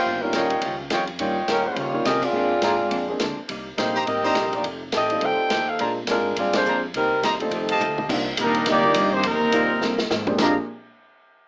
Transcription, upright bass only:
X:1
M:4/4
L:1/8
Q:"Swing" 1/4=209
K:Bbmix
V:1 name="Upright bass" clef=bass
G,,,2 B,,,2 _D,,2 F,,2 | G,,2 B,,2 _D,2 C,2 | B,,2 A,,2 F,,2 D,, z | C,,2 B,,,2 A,,,2 B,,,2 |
F,,,2 =A,,,2 C,, z E,,2 | B,,2 A,,2 G,,2 F,,2 | C,,2 E,,2 F,,2 D,,2 | C,,2 B,,,2 D,,2 G,,2 |
(3F,, E,, C,, E,,2 G,,2 A,,2 | B,,, z6 z |]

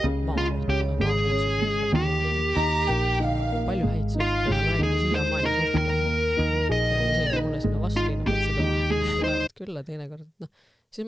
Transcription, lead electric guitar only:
X:1
M:6/8
L:1/8
Q:3/8=63
K:Ebmix
V:1 name="Lead electric guitar"
z F G A3 | G4 z2 | z F G A c B | B3 e2 z |
z F G2 A c |]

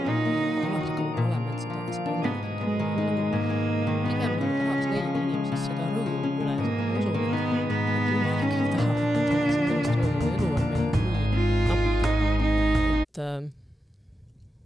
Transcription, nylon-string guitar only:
X:1
M:6/8
L:1/16
Q:3/8=55
K:Abdor
V:1 name="Nylon-string guitar" clef=bass
B,, B, E E, G E B,, B, =D F, F D | A,, A, C E, E2 A,, A,2 E, E C | D, F, A, F, D A, D, F, A, F, D A, | A,, A, C E, E C A,, A, C E, E C |
B,, F, B, =D, =D B, B,, F, B, D, D B, | A,, A, =C E A, E A,, A, C E A, E |]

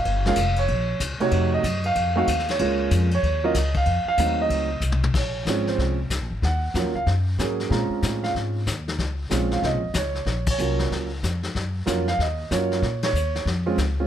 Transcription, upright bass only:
X:1
M:4/4
L:1/8
Q:"Swing" 1/4=188
K:Bbm
V:1 name="Upright bass" clef=bass
G,,,2 F,,,2 B,,,2 D,, z | F,,2 G,,2 F,,2 E,,2 | D,,2 F,,2 E,,2 D,,2 | F,, z E,,2 D,,2 C,,2 |
B,,,2 A,,,2 C,,2 (3D,, B,,, A,,, | E,,2 (3F,, E,, D,, G,,2 A,,2 | B,, z =A,,2 _A,,2 E,,2 | D,,2 B,,,2 (3C,, B,,, A,,, D,,2 |
B,,,2 C,,2 D,,2 F,,2 | G,,2 F,,2 E,,2 G,,2 | B,,2 E,,2 F,,2 D,,2 |]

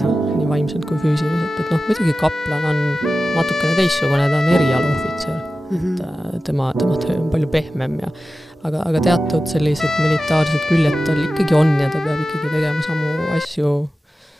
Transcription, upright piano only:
X:1
M:4/4
L:1/8
Q:"Swing" 1/4=54
K:G
V:1 name="Upright piano"
[G,,E,G,A,B,]4- [G,,E,G,A,B,] [F,B,DA]3 | [F,,E,A,B,^G]4 [B,,B,D^D=GA]4 | [E,,B,,G,Df]3 [D,EG]4- [D,EG] |]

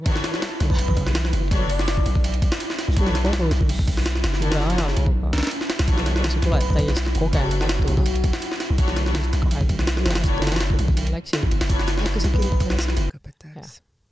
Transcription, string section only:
X:1
M:4/4
L:1/16
Q:"Swing 16ths" 1/4=165
K:Bm
V:1 name="String section"
[DFABc]3 [DFABc] z12 | [DFABc]3 [DFABc] z12 | [DFABc]3 [DFABc] z12 | [DFABc]3 [DFABc] z12 |
[DFABc]3 [DFABc] z12 | [DFABc]3 [DFABc] z12 | [DFABc]3 [DFABc] z12 | [DFABc]3 [DFABc] z12 |
[DFABc]3 [DFABc] z12 |]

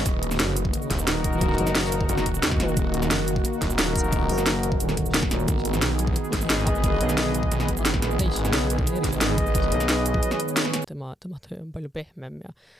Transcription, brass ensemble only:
X:1
M:4/4
L:1/16
Q:1/4=177
K:Ebm
V:1 name="Brass ensemble"
z8 z3 [EGB]4- [EGB]- | [EGB]8- [EGB] [EGB] z6 | z8 z3 [EGB]4- [EGB]- | [EGB]8- [EGB] z6 z |
z8 z3 [Ace]4- [Ace]- | [Ace]8- [Ace] [Ace] z6 | z8 z3 [Ace]4- [Ace]- | [Ace]8- [Ace] [Ace] z6 |]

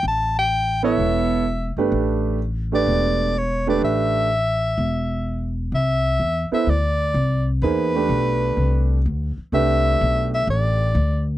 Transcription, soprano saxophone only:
X:1
M:4/4
L:1/8
Q:"Swing" 1/4=126
K:Ador
V:1 name="Soprano saxophone"
a g2 e4 z | z3 d3 ^c d | e6- e z | [K:C] e3 e d3 z |
B6 z2 | e3 e d3 z |]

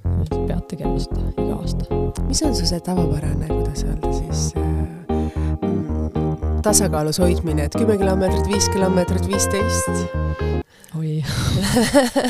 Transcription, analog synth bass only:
X:1
M:4/4
L:1/16
Q:1/4=113
K:Fm
V:1 name="Analog synth bass" clef=bass
F,,,2 F,,,3 z F,,,2 F,,,2 A,,,2 F,,,2 F,,,2 | F,,,2 F,,,3 z F,,,2 F,,,2 A,,,2 F,,,2 F,,,2 | E,,2 E,,3 z E,,2 E,,2 G,,2 E,,2 E,,2 | E,,2 E,,3 z E,,2 E,,2 G,,2 E,,2 E,,2 |
F,,2 F,,2 F,,2 F,,2 F,,2 F,,2 E,,2 E,,2 |]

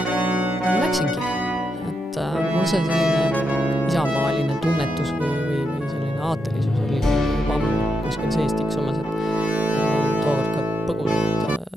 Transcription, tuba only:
X:1
M:4/4
L:1/16
Q:1/4=104
K:D
V:1 name="Tuba" clef=bass
B,,,12- B,,,2 z2 | C,,16 | E,,8 A,,,6 z2 | D,,3 D,, A,,,3 B,,, A,,,6 A,,,2- |
A,,,12 A,,,3 D,, |]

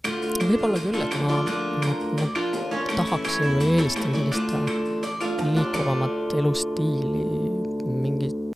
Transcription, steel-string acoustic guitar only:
X:1
M:4/4
L:1/8
Q:1/4=169
K:Dm
V:1 name="Steel-string acoustic guitar"
[D,A,DF]4 z [A,DF] [D,A,DF] [A,DF] | [D,B,DF]4 z [B,DF] [D,B,DF] [B,DF] | [E,A,^CE]4 z [A,CE] [E,A,CE] [A,CE] | [D,A,DF]4 z [A,DF] [D,A,DF] [A,DF] |
[D,A,DF]8- | [D,A,DF]8 |]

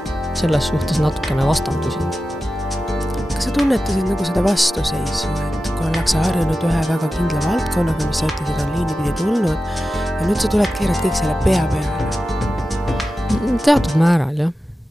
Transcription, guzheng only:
X:1
M:4/4
L:1/16
Q:"Swing 16ths" 1/4=102
K:Gm
V:1 name="Guzheng"
G z2 A z d2 D2 G z2 G z A z | G z2 A z d2 D2 G z2 d z g2 | G z2 A z d2 D2 G z2 d z g2 | G z2 A z d2 D2 G z2 d z g2 |
G z2 A z d2 D2 G f d G z g z | G z2 A z d2 D2 G z2 d z g2 |]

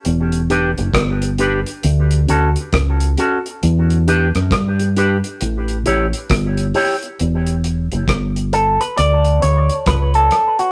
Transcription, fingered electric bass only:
X:1
M:4/4
L:1/16
Q:"Swing 16ths" 1/4=67
K:Edor
V:1 name="Fingered electric bass" clef=bass
E,,,3 F,,, G,,,3 z D,,2 D,, z C,,2 z2 | E,,3 F,, G,,3 z A,,,2 A,,, z G,,,2 z2 | E,,,3 F,,, G,,,3 z D,,2 D,, z C,,2 z2 |]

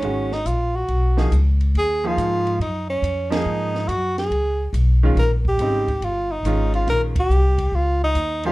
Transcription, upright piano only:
X:1
M:4/4
L:1/8
Q:"Swing" 1/4=140
K:G#dor
V:1 name="Upright piano"
[D,G,CF] z4 [E,A,DG] z2 | z [E,A,DG]3 z3 [E,A,DG]- | [E,A,DG]2 z4 z [D,G,CE] | z2 [C,=G,^B,D] z3 [D,^G,CE]2- |
[D,G,CE] z6 [E,A,D=G] |]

